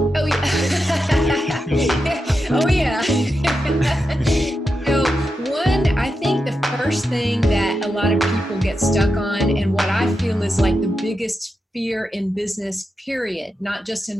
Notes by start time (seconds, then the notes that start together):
Already playing: F#1
0.32 clap, closed hi-hat
0.52 F#2 A3 C#4 E4 G#4
0.72 closed hi-hat
1.10 C#2 B3 D#4 E4 G#4, kick, closed hi-hat
1.51 closed hi-hat
1.71 C#2 B3 D#4 E4 G#4
1.90 C#2, clap, closed hi-hat
2.30 kick, closed hi-hat
2.50 C#3 B3 D#4 E4 G#4
2.69 C#2, kick, closed hi-hat
3.08 G#2 B3 D#4 E4 G#4, closed hi-hat
3.30 C#2
3.48 clap, closed hi-hat
3.68 B3 D#4 E4 G#4
3.88 C#2, closed hi-hat
4.26 B3 D#4 E4 G#4, kick, closed hi-hat
4.66 kick, closed hi-hat
4.86 C#2 B3 D#4 E4 G#4, clap
5.06 C#2, clap, closed hi-hat
5.27 closed hi-hat
5.46 closed hi-hat
5.65 C#3 B3 D#4 E4 G#4, kick
5.85 C#2, kick, closed hi-hat
6.23 C#3 B3 D#4 E4 G#4, closed hi-hat
6.64 clap, closed hi-hat
6.84 G#2 B3 D#4 E4 G#4
7.03 B2, closed hi-hat
7.24 G#2
7.42 F#2 A3 C#4 E4 G#4, kick, closed hi-hat, crash
7.82 closed hi-hat
8.02 F#2 A3 C#4 E4 G#4
8.22 F#2, clap, closed hi-hat
8.61 kick, closed hi-hat
8.81 F#1 A3 C#4 E4 G#4
9.01 F#2, kick, closed hi-hat
9.40 C#2 A3 C#4 E4 G#4, closed hi-hat
9.61 F#2
9.80 clap, closed hi-hat
10.00 A3 C#4 E4 G#4
10.19 F#2, closed hi-hat
10.58 A3 C#4 E4 G#4, kick, closed hi-hat
10.99 closed hi-hat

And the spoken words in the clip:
Oh yeah. oh yeah. so one, I think the first thing that a lot of people get stuck on, and what I feel is like the biggest fear in business, period, not just in